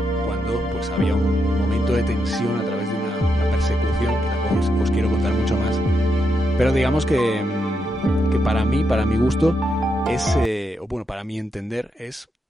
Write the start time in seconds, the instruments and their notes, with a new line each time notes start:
Already playing: 808-style bass C2, tine electric piano F3 C4 D4 A#4, ambient pad A#4 D5 F5 C6
0.97 808-style bass D2, tine electric piano G3 C4 D4, ambient pad A4 G5
1.03 tine electric piano A4
2.33 synth pluck G5
3.21 808-style bass D2
4.09 synth pluck A5
4.51 808-style bass D2, tine electric piano G3 C4 D4
4.56 tine electric piano F4
5.86 808-style bass D2
6.29 ambient pad D6
7.18 synth pluck C6
8.03 808-style bass D2, tine electric piano G3 C4 D4
8.09 tine electric piano A4
9.62 tine electric piano A5
9.83 tine electric piano G5
10.06 nylon-string guitar A4 C5, tine electric piano F5
10.26 808-style bass D2, nylon-string guitar F4 A4, tine electric piano E5, synth pluck C6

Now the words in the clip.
cuando pues había un momento de tensión a través de una, persecución, que tampoco os, quiero contar mucho más, pero digamos que, mm, que para mí, para mi gusto, es, eh, o bueno, para mi entender, es